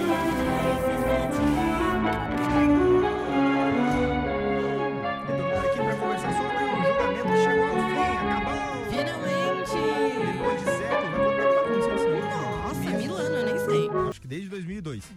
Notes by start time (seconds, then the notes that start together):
Already playing: G1 G2
0.09 E4 C5 E5 G5
0.34 E1 E2 C4
0.58 C5 E5 G5
0.82 E1 E2 C4
1.06 C5 E5 G5
1.31 D2 D4
1.55 E4 A4 F#5
1.80 A1 A2 F#4
2.04 E4 A4 F#5
2.29 B1 B2 D4
2.53 G#4 F#5 G#5
2.77 B1 B2 F#4
3.01 G#4 F#5 G#5
3.26 C#2 C#3 C#4 G#4 F5 G#5
3.52 A4
3.75 D2 D3 B3 B4 F#5
4.26 C#2 C#3 G#3 C#5 F5
4.78 G#5
5.03 D5 F5
5.28 F#1 F#2 C#5, triangle
5.52 C#4 A4 F#5
5.77 C#2 A4
6.02 C#4 F#4 A4 F#5
6.26 F1 F2 G#4
6.50 C#4 B4 G#5
6.75 F1 F2 C#5
6.98 C#4 B4 G#5
7.23 F#1 F#2 A4
7.47 C#4 A4 F#5
7.71 D2 F#4
7.96 D4 B4 F#5
8.21 C#2 G#4
8.45 C#4 G#4 F5
8.71 G#1 C#3
8.95 B2 C#4 G#4 D5 F5
9.20 F#1 F#2 C#5, triangle
9.45 C#4 A4 F#5
9.70 C#2 A4
9.94 C#4 A4 F#5
10.19 F1 F2 G#4
10.42 C#4 B4 G#5
10.67 F1 F2 C#5
10.91 C#4 B4 D5 G#5
11.15 C#2 C#5
11.40 C#4 G#4 E5
11.65 D#2 A#4
11.90 C#4 G4 D#5
12.16 G#1 G#2 G#4
12.42 B3 G#4 D#5
12.68 D#2 F#2
12.92 G#2 B3 G#4 C#5 D#5
13.18 G#1 G#2 B4
13.43 G#3 D#5 G#5
13.67 D#2 G#4
13.92 G#3 F#4 D#5 G#5